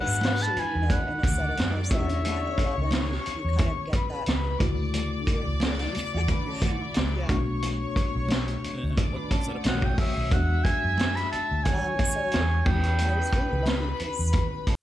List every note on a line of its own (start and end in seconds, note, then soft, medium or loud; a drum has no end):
0.00 1.87 G#3 medium
0.00 1.87 B3 medium
0.00 1.88 D4 medium
0.00 1.91 F#4 medium
0.00 1.20 B4 medium
0.00 0.44 F#5 loud
0.00 1.19 B5 medium
0.07 0.47 G#2 medium
0.21 snare loud
0.21 closed hi-hat medium
0.21 high conga medium
0.42 0.61 A5 loud
0.56 0.91 G#5 loud
0.56 muted fingered electric bass stroke soft
0.56 closed hi-hat medium
0.75 0.87 E2 medium
0.90 1.76 F#5 loud
0.90 kick medium
0.90 closed hi-hat medium
0.90 muted conga medium
0.90 low conga medium
1.23 1.51 D2 medium
1.23 1.90 D5 medium
1.23 1.89 D6 medium
1.23 kick medium
1.23 closed hi-hat medium
1.23 muted conga soft
1.23 low conga medium
1.57 1.92 F#2 medium
1.57 snare loud
1.57 closed hi-hat loud
1.57 high conga medium
1.89 2.46 E2 loud
1.89 4.56 B3 medium
1.89 4.57 C#4 medium
1.89 4.58 E4 medium
1.89 3.89 C#5 medium
1.89 2.89 E5 medium
1.89 3.88 C#6 loud
1.89 kick loud
1.89 closed hi-hat medium
1.89 high conga medium
1.94 1.99 F#4 medium
2.00 4.61 G4 medium
2.09 closed hi-hat medium
2.25 closed hi-hat loud
2.25 muted conga medium
2.58 kick medium
2.58 closed hi-hat medium
2.58 muted conga soft
2.78 3.17 C#2 medium
2.91 snare loud
2.91 closed hi-hat medium
2.91 high conga medium
3.12 snare soft
3.26 muted fingered electric bass stroke soft
3.26 closed hi-hat medium
3.45 3.57 E2 medium
3.58 kick medium
3.58 closed hi-hat medium
3.58 muted conga soft
3.58 low conga medium
3.93 4.59 B4 medium
3.93 4.60 B5 medium
3.93 kick medium
3.93 closed hi-hat medium
3.93 muted conga soft
4.26 4.54 C#2 medium
4.26 snare loud
4.26 closed hi-hat medium
4.26 high conga medium
4.59 5.15 D2 loud
4.59 7.25 C#3 medium
4.59 7.25 A3 medium
4.59 7.26 E4 medium
4.59 7.26 F#4 medium
4.59 7.26 D5 loud
4.59 7.26 D6 loud
4.59 kick loud
4.59 closed hi-hat medium
4.59 high conga medium
4.94 closed hi-hat loud
4.94 muted conga medium
5.27 kick medium
5.27 closed hi-hat medium
5.27 muted conga soft
5.46 5.86 C#2 medium
5.60 snare loud
5.60 closed hi-hat medium
5.60 high conga medium
5.79 snare soft
5.79 closed hi-hat medium
5.95 muted fingered electric bass stroke soft
5.95 closed hi-hat medium
6.13 6.27 E2 medium
6.13 6.28 F#4 medium
6.13 6.28 D5 medium
6.28 6.46 D4 medium
6.28 6.47 B4 medium
6.28 kick medium
6.28 closed hi-hat medium
6.28 muted conga medium
6.28 low conga medium
6.47 6.62 C#4 medium
6.47 6.62 A4 medium
6.61 6.81 A3 medium
6.61 6.80 F#4 medium
6.61 kick medium
6.61 closed hi-hat medium
6.61 muted conga soft
6.61 low conga medium
6.81 7.28 E4 medium
6.94 7.24 C#2 loud
6.94 snare loud
6.94 closed hi-hat medium
6.94 high conga medium
7.27 7.84 B1 loud
7.27 9.60 A3 medium
7.27 9.60 B3 medium
7.27 9.61 D4 medium
7.27 9.61 F#4 medium
7.27 8.94 C#5 medium
7.27 8.94 C#6 loud
7.27 kick loud
7.27 closed hi-hat medium
7.27 high conga medium
7.62 closed hi-hat loud
7.62 muted conga medium
7.96 kick medium
7.96 closed hi-hat medium
8.15 8.55 B1 medium
8.29 snare loud
8.29 closed hi-hat medium
8.29 high conga medium
8.48 closed hi-hat medium
8.64 muted fingered electric bass stroke soft
8.64 closed hi-hat medium
8.83 8.95 D2 loud
8.97 9.64 D5 medium
8.97 9.64 D6 medium
8.97 kick medium
8.97 closed hi-hat medium
8.97 muted conga soft
8.97 low conga medium
9.16 9.30 D4 medium
9.16 9.30 B4 medium
9.31 9.48 C#4 medium
9.31 9.48 A4 medium
9.31 kick medium
9.31 closed hi-hat medium
9.31 muted conga soft
9.49 9.82 A3 medium
9.49 9.81 F#4 medium
9.64 9.92 B1 loud
9.64 10.32 D#3 medium
9.64 10.32 A3 medium
9.64 10.32 C#4 medium
9.64 10.32 F#4 medium
9.64 10.30 C#5 medium
9.64 9.87 F#5 medium
9.64 10.31 D#6 medium
9.64 snare loud
9.64 closed hi-hat medium
9.64 high conga medium
9.82 9.98 G5 medium
9.82 kick medium
9.98 10.34 E5 medium
9.98 kick loud
9.98 open hi-hat medium
9.98 high conga medium
10.17 10.30 B1 medium
10.31 10.59 E2 loud
10.31 10.39 F#3 medium
10.31 12.63 B3 medium
10.31 12.63 D4 medium
10.31 12.64 F#4 medium
10.31 11.64 E5 medium
10.31 10.66 F#5 loud
10.31 11.64 E6 medium
10.31 kick loud
10.31 closed hi-hat loud
10.31 muted conga medium
10.37 12.65 G#3 medium
10.64 11.17 G#5 loud
10.64 kick medium
10.64 closed hi-hat medium
10.64 muted conga soft
10.84 11.24 F#2 medium
10.98 snare loud
10.98 closed hi-hat medium
10.98 high conga medium
11.16 11.31 B5 loud
11.16 snare soft
11.16 closed hi-hat medium
11.31 11.65 A5 loud
11.31 muted fingered electric bass stroke soft
11.31 closed hi-hat medium
11.51 11.63 D2 loud
11.64 12.65 C#5 medium
11.64 12.67 G#5 loud
11.64 12.65 C#6 medium
11.64 kick medium
11.64 closed hi-hat medium
11.64 muted conga soft
11.64 low conga medium
11.99 kick medium
11.99 closed hi-hat medium
11.99 muted conga medium
11.99 low conga medium
12.32 12.61 E2 medium
12.32 snare loud
12.32 closed hi-hat medium
12.32 high conga medium
12.65 13.21 E2 loud
12.65 14.75 B3 medium
12.65 14.75 C#4 medium
12.65 14.75 E4 medium
12.65 12.75 F#4 medium
12.65 14.75 B4 medium
12.65 13.67 G5 medium
12.65 14.75 B5 loud
12.65 kick loud
12.65 crash medium
12.65 high conga medium
12.75 14.75 G4 medium
12.83 closed hi-hat medium
12.99 closed hi-hat loud
12.99 muted conga medium
13.33 kick medium
13.33 closed hi-hat medium
13.33 muted conga soft
13.52 13.92 C#2 medium
13.66 snare loud
13.66 closed hi-hat medium
13.66 high conga medium
14.00 muted fingered electric bass stroke soft
14.00 closed hi-hat medium
14.19 14.31 E2 medium
14.33 kick medium
14.33 closed hi-hat medium
14.33 muted conga soft
14.33 low conga medium
14.67 14.75 C#4 medium
14.67 14.75 A4 medium
14.67 kick medium
14.67 closed hi-hat medium
14.67 muted conga medium